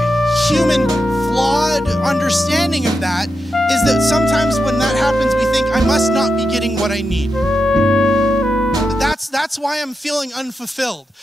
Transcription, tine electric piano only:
0.52 G3 C4 D4
0.57 F4
2.50 C4 D4
3.82 A3 C4 D4
3.87 G4
5.75 A3
5.79 C3 E4
5.87 F#4
7.75 A3 B3 D4 E4

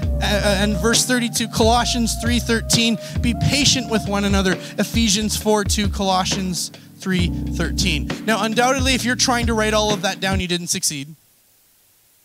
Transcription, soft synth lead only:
0.05 D5
0.74 D#5
0.94 G5
1.32 G5
1.39 F5
2.23 D5
2.29 D#5
3.34 F5
3.63 F5
4.08 D5

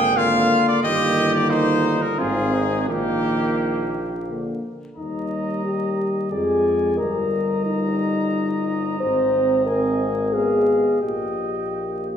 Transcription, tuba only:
Already playing: G#1
0.83 G1
2.18 G#1
2.88 A#1
4.97 D#2
6.32 F2
6.98 G1
9.00 G#1
11.01 A#1

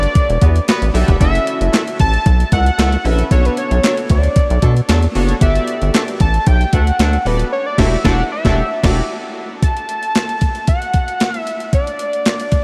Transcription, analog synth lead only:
Already playing: D5
1.21 E5
2.00 A5
2.53 F#5
3.06 B4
3.32 C#5
3.46 B4
3.58 C#5
3.85 C#5
4.11 D5
5.42 E5
6.21 A5
6.47 G5
6.73 F#5
7.26 B4
7.52 C#5
7.66 D5
7.79 E5
8.05 F#5
8.32 E5
9.63 A5
10.69 F#5
11.39 E5
11.74 D5

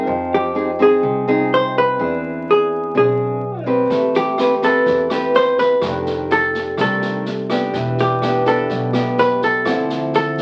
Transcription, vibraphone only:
0.04 F4 C5 D#5
0.09 G5
1.95 G#4 B4 E5
2.01 D5
3.64 G#4 B4 C5 D5
3.87 G4 B4
3.93 E5
5.79 G4 A4 D5
5.85 D#4
7.70 G4 B4
7.74 D5 E5
9.65 A4 C5 E5

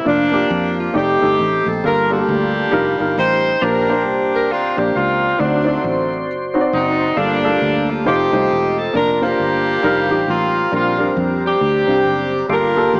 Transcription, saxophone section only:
0.07 F3 A#3 D4
0.79 F4
0.96 C4 D#4 G4
1.66 A4
1.84 D4 F4 A#4
2.11 A#3 D4 G4
3.18 D#4 G4 C5
3.62 D4 G4 A#4
4.33 A#4
4.51 C4 D4 F4
4.77 G4
4.95 C4 D4 F4
5.39 F#3 A3 D4
6.72 F#3 C4 D#4
7.17 F3 A#3 D4
7.88 F4
8.06 C4 D#4 G4
8.77 A4
8.96 D4 F4 A#4
9.22 A#3 D4 G4
10.29 A#3 C4 F4
10.74 C4 D4 F4
11.45 C4 D4 G4
12.50 D4 F4 A#4
12.94 A#3 D4 G4

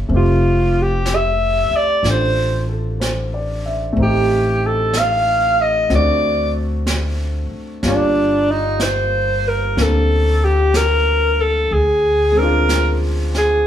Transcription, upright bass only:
0.09 F1
1.69 muted upright bass stroke
2.03 A1
3.97 A1
5.90 D2
7.50 muted upright bass stroke
7.83 G1
9.77 D2
11.71 D2

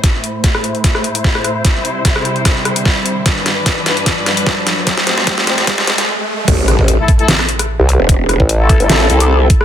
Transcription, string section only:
0.04 A2 A3 E4 C5
1.65 C3 G3
3.26 G2 D4 B4
4.87 A2 F3 C4 C5

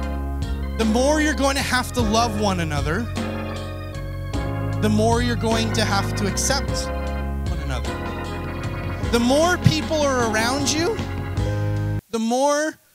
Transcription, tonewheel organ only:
Already playing: F3 D#4 C5
0.44 A#4
0.63 C5
0.83 C#5
1.22 C5
1.62 C#5
1.75 F5
1.81 D#5
2.00 A3 D#4 G#4
2.79 C#5
2.99 D#5
3.17 A3 D#4 G#4 F5
3.49 D5
3.55 D#5
3.93 C#5
4.13 C#5
4.34 F3 G#3 C#4
5.18 D#5
5.37 F5
5.54 F#3 A#3 C4 F#5
5.95 D#5
6.32 C5
6.48 C5
6.68 F3 D#4 C5
7.47 C#5
7.66 C5
7.86 F3 B3 D#4 B4
8.08 A#4
8.28 G#4
8.48 C#5
9.04 G#3 C#4 F4 B4

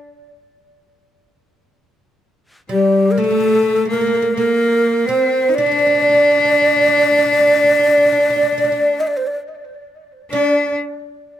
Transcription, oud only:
2.69 G3
3.17 A3
3.24 A3
3.31 A3
3.40 A3
3.48 A3
3.55 A3
3.63 A3
3.70 A3
3.76 A3
3.85 A3
3.93 A3
4.01 A3
4.07 A3
4.15 A3
4.22 A3
4.37 A#3
5.09 C4
5.58 D4
5.66 D4
5.72 D4
5.79 D4
5.87 D4
5.95 D4
6.02 D4
6.09 D4
6.14 D4
6.31 D4
6.40 D4
6.45 D4
6.52 D4
6.62 D4
6.68 D4
6.76 D4
6.81 D4
6.88 D4
6.98 D4
7.03 D4
7.11 D4
7.18 D4
7.26 D4
7.33 D4
7.40 D4
7.47 D4
7.57 D4
7.64 D4
7.71 D4
7.79 D4
7.88 D4
7.98 D4
8.06 D4
8.12 D4
8.20 D4
8.30 D4
8.36 D4
8.43 D4
8.52 D4
8.58 D4
8.64 D4
8.72 D4
10.33 D4

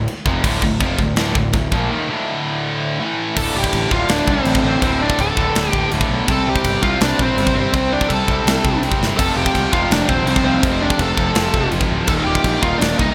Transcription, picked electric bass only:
0.26 F1
0.44 D1
0.62 D1
0.81 F1
0.99 D1
1.16 D1
1.35 D1
1.54 D1
1.72 A#1
3.37 D1
3.55 D1
3.73 A1
3.91 D1
4.08 D1
4.27 C2
4.45 A1
4.63 A1
4.82 D1
5.19 D1
5.37 D1
5.56 D1
5.74 D1
5.92 D1
6.09 B1
6.28 C2
6.47 C2
6.65 G1
6.83 C2
7.01 C2
7.20 A#1
7.37 G1
7.55 G1
7.73 C2
8.11 C2
8.28 C2
8.46 C2
8.64 C2
8.81 C2
9.00 G1
9.20 F1
9.36 F1
9.55 C2
9.73 F1
9.91 F1
10.09 D#1
10.25 C2
10.44 C2
10.63 F1
10.99 F1
11.18 F1
11.36 F1
11.54 F1
11.72 F1
11.90 D1
12.08 D#1
12.25 D#1
12.44 A#1
12.63 D#1
12.81 D#1
12.99 C2

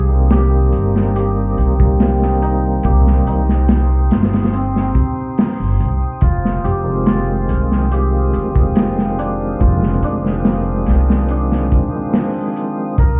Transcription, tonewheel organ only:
0.09 D#3 G3 A#3
0.14 C4
1.77 D#3 G3 A#3
1.84 C4
6.84 D#3 F3 G#3
6.90 C4
8.53 D#3 F3 G#3
8.59 C4
10.22 D#3 F3
10.26 G#3 C4
11.91 D#3 F3 G#3
11.96 C4

